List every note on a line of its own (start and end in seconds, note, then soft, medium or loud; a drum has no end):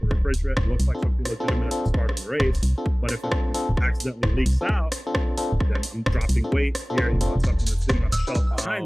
0.03 0.54 D1 loud
0.11 kick loud
0.11 cross-stick soft
0.34 open hi-hat medium
0.57 0.76 D1 loud
0.57 kick loud
0.57 cross-stick loud
0.80 0.91 C2 medium
0.80 open hi-hat medium
0.95 1.03 C4 medium
0.95 1.03 D4 medium
0.95 1.03 F4 medium
0.95 1.03 A4 medium
1.03 kick loud
1.25 cross-stick medium
1.25 open hi-hat loud
1.40 1.69 C4 medium
1.40 1.69 D4 medium
1.40 1.69 F4 medium
1.40 1.69 A4 medium
1.48 kick loud
1.48 cross-stick loud
1.71 1.86 C4 medium
1.71 1.86 D4 medium
1.71 1.86 F4 medium
1.71 1.86 A4 loud
1.71 open hi-hat medium
1.86 1.92 D1 medium
1.94 kick loud
1.94 cross-stick medium
2.09 cross-stick medium
2.17 open hi-hat loud
2.40 2.59 D1 loud
2.40 kick loud
2.40 cross-stick loud
2.55 open hi-hat medium
2.63 2.74 C2 medium
2.63 open hi-hat loud
2.78 2.86 C4 medium
2.78 2.86 D4 medium
2.78 2.86 F4 medium
2.78 2.86 A4 medium
2.86 kick loud
3.09 cross-stick medium
3.09 open hi-hat loud
3.23 3.52 C4 medium
3.23 3.52 D4 medium
3.23 3.52 F4 medium
3.23 3.52 A4 medium
3.31 kick loud
3.31 cross-stick loud
3.54 3.70 C4 medium
3.54 3.70 D4 medium
3.54 3.70 F4 medium
3.54 3.70 A4 loud
3.54 open hi-hat loud
3.69 3.75 D1 medium
3.77 kick loud
3.77 cross-stick medium
4.00 open hi-hat loud
4.23 4.42 D1 medium
4.23 kick loud
4.23 cross-stick loud
4.46 4.57 C2 medium
4.46 open hi-hat loud
4.61 4.70 C4 medium
4.61 4.70 D4 medium
4.61 4.70 F4 medium
4.61 4.70 A4 medium
4.69 kick loud
4.92 cross-stick medium
4.92 open hi-hat loud
5.07 5.36 C4 medium
5.07 5.36 D4 medium
5.07 5.36 F4 medium
5.07 5.36 A4 medium
5.15 kick loud
5.15 cross-stick loud
5.37 5.53 C4 medium
5.37 5.53 D4 medium
5.37 5.53 F4 medium
5.37 5.53 A4 loud
5.37 open hi-hat loud
5.52 5.59 D1 medium
5.60 kick loud
5.60 cross-stick medium
5.75 cross-stick medium
5.83 open hi-hat loud
6.06 6.26 D1 loud
6.06 kick loud
6.06 cross-stick loud
6.21 open hi-hat medium
6.29 6.41 C2 medium
6.29 open hi-hat loud
6.44 6.53 C4 medium
6.44 6.53 D4 medium
6.44 6.53 F4 medium
6.44 6.53 A4 medium
6.52 kick loud
6.75 cross-stick medium
6.75 open hi-hat loud
6.90 7.19 C4 medium
6.90 7.19 D4 medium
6.90 7.19 F4 medium
6.90 7.19 A4 medium
6.98 kick loud
6.98 cross-stick loud
7.13 7.29 F1 medium
7.21 7.36 C4 medium
7.21 7.36 D4 medium
7.21 7.36 F4 medium
7.21 7.36 A4 medium
7.21 open hi-hat loud
7.36 7.87 E1 loud
7.44 kick loud
7.44 cross-stick medium
7.44 maracas soft
7.59 maracas soft
7.67 open hi-hat loud
7.67 maracas medium
7.81 maracas soft
7.89 8.09 E1 loud
7.89 kick loud
7.89 cross-stick loud
7.89 maracas soft
8.12 8.24 D1 medium
8.12 8.32 E6 medium
8.12 open hi-hat loud
8.12 maracas medium
8.27 8.36 D4 medium
8.27 8.36 E4 medium
8.27 8.36 G4 medium
8.27 8.36 B4 medium
8.27 maracas soft
8.35 kick loud
8.35 maracas soft
8.58 cross-stick medium
8.58 open hi-hat loud
8.58 maracas medium